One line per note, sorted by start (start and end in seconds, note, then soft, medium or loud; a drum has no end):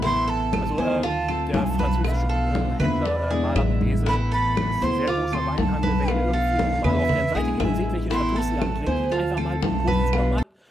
0.00 0.72 A1 medium
0.00 0.52 C3 medium
0.00 0.52 E3 medium
0.00 0.52 A3 medium
0.00 0.53 B3 medium
0.00 0.27 E4 medium
0.00 high bongo medium
0.00 high conga soft
0.04 0.53 E4 medium
0.04 0.31 C6 loud
0.28 0.77 A4 medium
0.28 0.81 A5 loud
0.28 high conga soft
0.53 0.77 E3 soft
0.53 0.78 A3 medium
0.53 0.78 B3 medium
0.53 0.77 E4 medium
0.53 high bongo medium
0.53 high conga medium
0.53 claves medium
0.78 1.50 D2 medium
0.78 1.03 E3 medium
0.78 1.03 A3 medium
0.78 1.03 B3 medium
0.78 1.02 E4 medium
0.78 1.03 C5 medium
0.78 1.04 G#5 medium
0.78 high conga soft
1.03 1.28 F4 medium
1.03 1.51 A5 loud
1.03 muted steel-string acoustic guitar stroke medium
1.03 high bongo medium
1.03 high conga soft
1.28 1.54 A3 medium
1.28 1.54 C4 medium
1.28 1.53 F4 medium
1.28 1.78 A4 medium
1.28 high conga soft
1.28 claves medium
1.53 2.73 B1 medium
1.53 2.03 D3 medium
1.53 2.04 A3 medium
1.53 2.04 C4 medium
1.53 2.04 F4 medium
1.53 1.64 A5 medium
1.53 high bongo medium
1.53 low bongo medium
1.53 high conga medium
1.62 1.71 G#5 medium
1.69 2.05 A5 medium
1.79 2.28 B4 medium
1.79 high conga medium
2.04 2.54 B2 medium
2.04 2.54 D3 medium
2.04 2.54 A3 medium
2.04 2.55 B3 medium
2.04 2.55 F4 medium
2.04 2.77 F5 medium
2.04 high bongo medium
2.04 high conga soft
2.04 claves medium
2.29 2.79 A4 medium
2.29 high bongo soft
2.29 high conga soft
2.55 2.79 D3 soft
2.55 2.80 A3 medium
2.55 2.80 B3 medium
2.55 2.79 F4 medium
2.55 high bongo medium
2.55 high conga medium
2.80 3.52 E2 medium
2.80 3.05 D3 medium
2.80 3.05 A3 medium
2.80 3.05 B3 medium
2.80 3.04 F4 medium
2.80 3.29 B4 medium
2.80 3.08 E5 medium
2.80 high conga soft
2.80 low conga medium
2.80 claves medium
3.05 3.82 D5 medium
3.05 muted steel-string acoustic guitar stroke medium
3.05 high bongo medium
3.05 high conga soft
3.30 3.54 D3 medium
3.30 3.55 G#3 medium
3.30 3.55 B3 medium
3.30 3.55 E4 medium
3.30 3.55 G#4 medium
3.30 high bongo soft
3.30 high conga soft
3.56 4.76 A1 loud
3.56 4.05 D3 soft
3.56 4.06 G#3 medium
3.56 4.06 B3 medium
3.56 4.06 E4 medium
3.56 4.05 E5 medium
3.56 high bongo medium
3.56 low bongo medium
3.56 high conga medium
3.56 claves medium
3.81 high bongo soft
3.81 high conga medium
4.06 4.56 C3 medium
4.06 4.55 E3 medium
4.06 4.56 A3 medium
4.06 4.56 B3 medium
4.06 4.31 E4 medium
4.06 4.57 E4 medium
4.06 4.14 B5 loud
4.06 high bongo medium
4.06 high conga soft
4.32 4.81 A4 medium
4.32 4.85 B5 loud
4.32 high conga soft
4.56 4.81 E3 medium
4.56 4.81 A3 medium
4.56 4.81 B3 medium
4.56 4.80 E4 medium
4.56 high bongo medium
4.56 high conga medium
4.56 claves medium
4.82 5.54 D2 medium
4.82 5.06 E3 medium
4.82 5.06 A3 medium
4.82 5.07 B3 medium
4.82 5.06 E4 medium
4.82 5.07 C5 medium
4.82 5.11 C6 loud
4.82 high conga soft
5.07 5.32 F4 medium
5.07 5.36 D6 loud
5.07 muted steel-string acoustic guitar stroke medium
5.07 high bongo medium
5.07 high conga soft
5.32 5.56 A3 medium
5.32 5.57 C4 medium
5.32 5.56 F4 medium
5.32 5.82 A4 medium
5.32 5.59 C6 loud
5.32 high conga soft
5.32 claves medium
5.57 6.78 B1 medium
5.57 6.07 D3 medium
5.57 6.07 A3 medium
5.57 6.08 C4 medium
5.57 6.08 F4 medium
5.57 6.13 A5 loud
5.57 high bongo medium
5.57 low bongo medium
5.57 high conga medium
5.83 6.32 B4 medium
5.83 high conga medium
6.08 6.58 B2 medium
6.08 6.58 D3 medium
6.08 6.58 A3 medium
6.08 6.59 B3 medium
6.08 6.59 F4 medium
6.08 6.88 F5 loud
6.08 high bongo medium
6.08 high conga soft
6.08 claves medium
6.33 6.83 A4 medium
6.33 high bongo soft
6.33 high conga soft
6.59 6.83 D3 soft
6.59 6.84 A3 medium
6.59 6.84 B3 medium
6.59 6.83 F4 soft
6.59 high bongo medium
6.59 high conga medium
6.84 7.31 E2 medium
6.84 7.09 D3 medium
6.84 7.09 A3 medium
6.84 7.09 B3 medium
6.84 7.09 F4 medium
6.84 7.33 B4 medium
6.84 7.38 E5 loud
6.84 high conga soft
6.84 low conga medium
6.84 claves medium
7.09 muted steel-string acoustic guitar stroke medium
7.09 high bongo medium
7.09 high conga soft
7.09 low conga medium
7.34 7.58 B1 medium
7.34 7.59 D3 medium
7.34 7.59 G#3 medium
7.34 7.59 B3 medium
7.34 7.59 E4 medium
7.34 7.59 G#4 medium
7.34 7.61 G#5 medium
7.34 high bongo soft
7.34 high conga soft
7.60 8.80 A1 medium
7.60 8.10 D3 medium
7.60 8.10 G#3 medium
7.60 8.10 B3 medium
7.60 8.10 E4 medium
7.60 8.09 E5 medium
7.60 7.97 G#5 medium
7.60 high bongo medium
7.60 low bongo medium
7.60 high conga medium
7.60 claves medium
7.86 high bongo soft
8.10 8.60 C3 medium
8.10 8.60 E3 medium
8.10 8.60 A3 medium
8.10 8.61 B3 medium
8.10 8.35 E4 medium
8.10 8.61 E4 medium
8.10 8.40 C6 loud
8.10 high bongo medium
8.10 high conga soft
8.36 8.85 A4 medium
8.36 8.90 A5 medium
8.36 high conga soft
8.61 8.85 E3 soft
8.61 8.86 A3 medium
8.61 8.86 B3 soft
8.61 8.85 E4 soft
8.61 high bongo medium
8.61 high conga medium
8.61 claves medium
8.86 9.58 D2 medium
8.86 9.11 E3 medium
8.86 9.10 A3 medium
8.86 9.11 B3 medium
8.86 9.11 E4 medium
8.86 9.11 C5 medium
8.86 9.15 G#5 loud
8.86 high conga soft
9.11 9.36 F4 medium
9.11 9.63 A5 medium
9.11 muted steel-string acoustic guitar stroke medium
9.11 high bongo medium
9.11 high conga soft
9.37 9.62 A3 medium
9.37 9.62 C4 medium
9.37 9.61 F4 medium
9.37 9.86 A4 medium
9.37 high conga soft
9.37 claves medium
9.62 10.43 B1 medium
9.62 10.12 D3 medium
9.62 10.12 A3 medium
9.62 10.13 C4 medium
9.62 10.12 F4 medium
9.62 10.16 A5 medium
9.62 high bongo medium
9.62 low bongo medium
9.62 high conga medium
9.88 10.37 B4 medium
9.88 high conga medium
10.12 10.43 B2 medium
10.12 10.43 D3 medium
10.12 10.43 A3 medium
10.12 10.43 B3 medium
10.12 10.43 F4 medium
10.12 10.43 F5 medium
10.12 high bongo medium
10.12 high conga soft
10.12 claves medium
10.38 10.43 A4 medium
10.38 high bongo soft
10.38 high conga soft